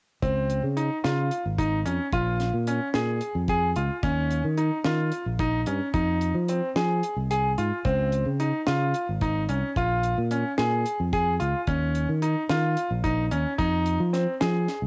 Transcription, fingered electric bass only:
0.23 C#2
0.64 C#3
1.05 C#3
1.46 G#1
1.86 F2
2.13 A#1
2.54 A#2
2.95 A#2
3.35 F2
3.76 C#2
4.03 D#2
4.44 D#3
4.85 D#3
5.26 A#1
5.67 G2
5.94 F2
6.35 F3
6.76 F3
7.16 C2
7.58 G#2
7.85 C#2
8.26 C#3
8.68 C#3
9.09 G#1
9.49 C2
9.76 A#1
10.18 A#2
10.59 A#2
11.00 F2
11.41 C#2
11.67 D#2
12.09 D#3
12.50 D#3
12.91 A#1
13.32 D#2
13.59 F2
14.00 F3
14.42 F3
14.82 C2

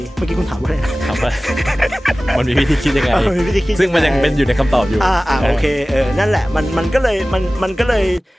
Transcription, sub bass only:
0.29 C2
0.65 D2
1.01 D2
1.48 D2
2.20 D2
2.55 F1
2.91 F1
3.39 F1
4.10 F1
4.46 G1
4.82 G1
5.29 G1
6.01 G2
6.36 C2
6.72 C2
7.20 C2
7.91 C2

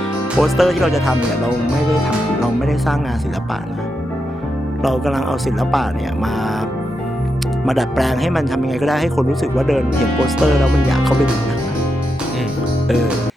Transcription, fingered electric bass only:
Already playing: G2
0.32 C2
0.59 G1
0.78 F1
1.24 A1
1.50 G1
1.69 F1
2.14 A1
2.41 A#1
2.59 C2
3.05 D2
3.32 A#1
3.51 A1
3.96 E2
4.43 D2
4.88 D#2
5.16 F2
5.35 C2
5.80 D2
6.07 D#2
6.26 G1
6.71 A1
6.98 A#1
7.17 C2
7.62 A#1
7.91 D2
8.09 F1
8.55 G1
9.01 F1
9.48 C2
9.74 D2
9.92 D#2
10.38 C#2
10.83 C2
11.30 A#1
11.57 G1
11.74 F1
12.21 G#1
12.49 F#1
12.67 F1
13.12 A#1

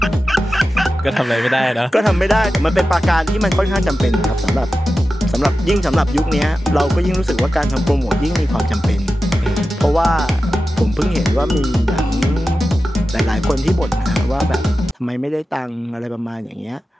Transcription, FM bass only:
0.37 G#1
0.85 D#2
2.31 G#1
2.79 D#2
3.27 G#1
3.76 G#1
4.24 G#1
4.73 D#2
5.21 G#1
5.69 G#1
6.18 G#1
6.66 D#2
7.14 G#1
7.63 G#1
8.11 G#1
8.60 D#2
9.08 G#1
9.56 G#2
10.05 G#1
10.53 D#2
11.02 G#1
11.50 G#1
11.98 G#1
12.47 D#2
12.95 G#1
13.44 G#1
13.92 G#1
14.40 D#2

